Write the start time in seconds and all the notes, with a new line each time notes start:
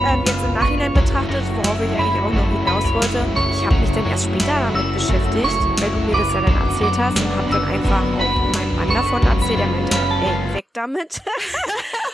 Already playing: F#1 C#3 F#3 G#3 B3 F4 G#4 C#5 B5
0.09 floor tom
0.26 F#1 F4, snare
0.44 floor tom
0.60 F#1 B4 C#6, kick, floor tom
0.78 C#5
0.95 F#1 F#3 A3 E4 F#4 C#5, kick, floor tom
1.29 F#1 F#4 C#5
1.33 E4
1.63 F#1 F#3 A3 E4 F#4 C#5, snare
1.98 F#1 E4 F#4 C#5 B5
2.02 E4
2.15 F#4
2.32 F#1 A3 E4 F#4, kick
2.36 C#5
2.67 F#1 F#4 B4 C#5 B5
2.71 E4
2.84 C#5, floor tom
3.01 F#1 F#3 A3 E4 F#4 C#5, snare
3.19 floor tom
3.35 F#1 F#4 C#5 C#6, floor tom
3.39 E4
3.71 F#1 F#3 A3 E4 F#4 C#5, kick, floor tom
4.05 F#1 F#4 C#5
4.09 E4
4.40 F#1 F#3 A3 E4 F#4 C#5, snare
4.74 F#1 F#4 C#5 E6
4.78 E4
5.08 F#1 A3 E4 F#4, kick
5.12 C#5
5.42 F#1 F#4 C#5 C#6
5.47 E4
5.61 floor tom
5.77 F#1 F#3 A3 E4 F#4 C#5, snare
5.95 floor tom
6.12 F#1 F#4 B4 D6, floor tom
6.16 E4
6.29 C#5
6.46 F#1 D3 F#3 B3 D4 F#4 B4, kick, floor tom
6.81 F#1 F#4 B4 D6
6.85 D4
7.15 F#1 F#3 B3 D4 F#4 B4, snare
7.50 F#1 F#4 B4 E6
7.54 D4
7.84 F#1 B3 D4 F#4, kick
7.88 B4
8.19 F#1 F#4 B4 B5
8.23 D4
8.36 floor tom
8.53 F#1 F#3 B3 D4 F#4 B4, snare
8.71 floor tom
8.87 F#1 F#4 A4 B4 C#6, floor tom
8.91 D4
9.06 B4
9.22 F#1 C#3 F#3 G#3 B3 C#4 F4 B4, kick, floor tom
9.42 B5
9.56 F#1 F4 B4
9.61 C#4
9.91 F#1 F#3 G#3 C#4 F4 B4 B5, snare
10.11 A5
10.25 F#1 F4 B4
10.29 C#4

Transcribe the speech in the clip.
Ähm, jetzt im Nachhinein betrachtet, worauf ich eigentlich auch noch hinaus wollte. Ich habe mich dann erst später damit beschäftigt, weil du mir das ja dann erzählt hast und habe dann einfach auch meinem Mann davon erzählt. Er meinte, ey, weg damit.